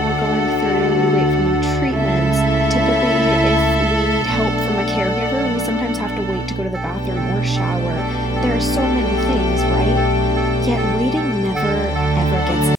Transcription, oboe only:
Already playing: A4
1.93 A4
6.74 A4
7.16 A4
7.56 A4
7.97 A4
8.36 A4
8.78 A4
9.18 A4
9.58 A4
9.97 A4
10.37 A4
10.77 A4
11.17 A4
11.56 A4
11.96 A4
12.36 A4

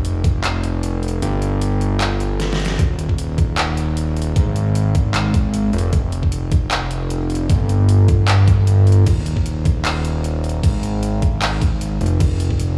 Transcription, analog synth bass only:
Already playing: F1
1.22 G1
2.79 D#1
4.36 G#1
5.73 F1
7.50 G1
9.06 D#1
10.63 G#1
12.01 F1

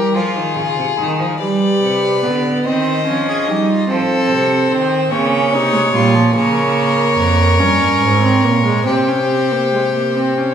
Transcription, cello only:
Already playing: G3
0.15 F3
0.36 D#3
0.56 C#3
0.78 C3
0.99 D#3
1.20 F3
1.41 G3
1.83 C3
2.24 D3
2.66 D#3
3.07 F3
3.48 G3
3.90 F3
4.30 C3
4.71 D#3
5.12 C#3
5.53 C3
5.94 A#2
6.35 C#3
7.18 F2
7.60 G2
8.02 G#2
8.44 A#2
8.87 C3

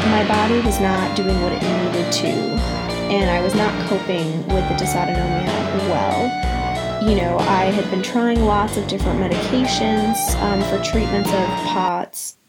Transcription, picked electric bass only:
Already playing: F#2
0.32 F#2
0.65 G2
1.29 G2
1.61 A#2
2.57 A#1
3.22 A#2
3.54 A#1
4.50 D2
5.15 D2
5.46 F#2
6.43 B1
7.07 B2
7.40 B1
8.36 G1
9.00 G1
9.33 A#1
10.29 A#1
10.93 A#2
11.26 A#1

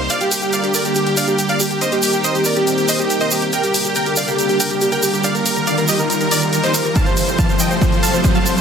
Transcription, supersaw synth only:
0.10 D5 F5
0.21 G4
0.32 G4
0.42 G4
0.53 D5 F5
0.63 G4
0.74 A#4 D5
0.85 G4
0.96 G4
1.06 G4
1.17 D5 F5
1.28 G4
1.38 G4
1.49 D5 F5
1.60 G4
1.71 G4
1.81 C5 D#5
1.92 G4
2.03 G4
2.13 G4
2.24 C5 D#5
2.35 G4
2.45 A#4 D5
2.56 G4
2.67 G4
2.78 G4
2.89 C5 D#5
2.99 G4
3.10 G4
3.21 C5 D#5
3.31 G4
3.42 G4
3.53 A#4 G5
3.63 G4
3.74 G4
3.85 G4
3.96 A#4 G5
4.06 G4
4.17 D5 F5
4.28 G4
4.38 G4
4.49 G4
4.60 A#4 G5
4.71 G4
4.81 G4
4.92 A#4 G5
5.03 G4
5.13 G4
5.24 D5 F5
5.35 A#4
5.46 A#4
5.56 A#4
5.67 D5 F5
5.78 A#4
5.89 G4 D#5
5.99 A#4
6.10 A#4
6.21 A#4
6.31 A#4 D5
6.42 A#4
6.53 A#4
6.63 D#4 C5
6.74 A#4
6.85 A#4
6.95 F5 A5
7.06 C5
7.17 C5
7.28 C5
7.38 F5 A5
7.49 C5
7.60 D#5 G5
7.71 C5
7.81 C5
7.92 C5
8.03 F5 A5
8.14 C5
8.24 C5
8.35 F5 A5
8.46 C5
8.57 C5

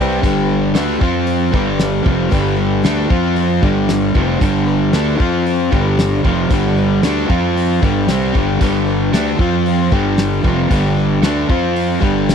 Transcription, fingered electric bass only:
Already playing: C2
0.23 G1
0.75 D2
1.01 F2
1.53 G1
2.06 F1
2.32 G1
2.85 D2
3.10 F2
3.62 G1
4.16 F1
4.41 G1
4.94 D2
5.20 F2
5.72 G1
6.25 F1
6.50 G1
7.03 D2
7.29 F2
7.82 G1
8.08 C2
8.35 G1
8.61 G1
9.13 D2
9.39 F2
9.92 G1
10.44 F1
10.71 G1
11.22 D2
11.49 F2
12.02 G1

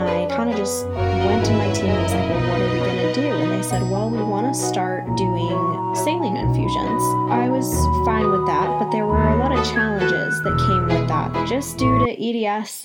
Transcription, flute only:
3.49 E5
3.70 F#5
3.95 G#5
4.17 G#5
4.63 F#5
4.84 G#5
5.08 A#5
5.42 B5
5.53 C#6
5.75 A#5
6.20 G#5
6.41 A#5
6.63 B5
6.85 B5
7.30 G#5
7.50 A#5
7.75 B5
8.10 C#6
8.20 D#6
8.42 B5
8.65 G#5
8.88 A#5
9.10 B5
9.54 D#6
9.76 G#6
9.98 F#6
10.45 E6
11.12 C#6
11.34 B5
11.80 C#6

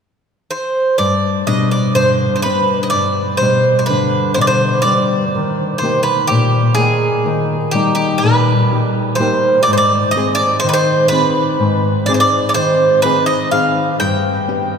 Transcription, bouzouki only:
0.51 C5
0.98 D5
1.47 D#5
1.71 D5
1.95 C5
2.36 C5
2.42 B4
2.83 D#5
2.90 D5
3.37 C5
3.79 C5
3.86 B4
4.34 C5
4.41 D5
4.47 C5
4.82 D5
5.78 C5
6.03 B4
6.27 G4
6.75 G#4
7.71 G4
7.95 G4
8.18 B4
9.15 C5
9.63 D5
9.73 C5
9.77 D5
10.11 D#5
10.35 D5
10.60 C5
10.69 B4
10.74 C5
11.08 B4
12.06 D5
12.14 C5
12.20 D5
12.49 D5
12.54 C5
13.02 B4
13.26 D#5
13.51 F5
14.00 G5

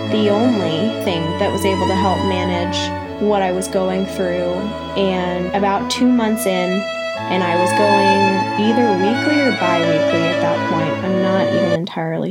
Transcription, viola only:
0.06 C#4
1.04 D4
1.53 E4
2.03 D4
3.05 C#4
5.08 B3
7.67 C#4
8.64 C#4
9.60 C#4
10.57 C#4
11.06 B3
11.53 B3

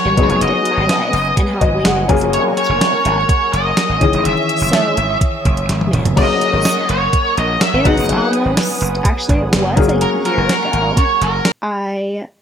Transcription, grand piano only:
Already playing: F#3 A#3 C#4 G#4
0.16 F#3 B3 D#4 G#4
1.61 D#5
1.85 F#5
2.08 F#3 A#3 C#4 G#4 G#5
4.00 D#3 E3 C#4 G#4
6.16 F#3 A#3 C#4 G#4
7.84 F#3 B3 D#4 G#4
9.76 F#3 A#3 C#4 G#4

